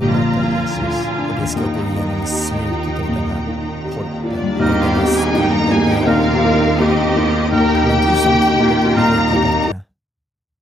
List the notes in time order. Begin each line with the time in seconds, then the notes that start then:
Already playing: A#1 A#2 D3 A#3 F4 A#5
0.08 F3 F4 F5 A#5
0.44 A#3 G#5
0.81 D2 D3 F4 F5
1.18 D4
1.38 D#3
1.43 A#3
1.47 F4
1.51 G4
1.56 D#2 D#3 D#4 G5 A#5
1.94 A#3
2.32 G4
2.70 F4
3.08 A#2
3.47 A#3
3.85 G4
4.23 D4 F4 D5
4.43 G3
4.47 A#3
4.51 D#4
4.56 D#2 G4 D#5
4.60 D#2 A#3 C4 D#4 G4 A#4 D#5, tam-tam
4.80 F4 F5
4.97 A#3 D#4 G4 G5
5.16 G#4 G#5
5.34 A#3 D#4 G4 G5
5.52 A#4 A#5
5.71 A#3 D#4 G4 G#4 G#5
5.89 G4 G5
6.06 A#2 C4 D#4 F4 G4 A#4 F5
6.44 A#3 D#4 G4
6.79 A#3 D#4 G4 D#5
7.16 A#3 D#4 F4 G4
7.50 D#2 A#3 D#4 G4 A#4 G5
7.88 A#3 D#4 G4
8.24 A#3 D#4 G4
8.60 A#3 D#4 F4 G4
8.95 A#2 G3 D#4 F4 A#4 A#5
9.32 A#3 D#4 G4
9.68 D2 G3 A#3 D#4 F4 G4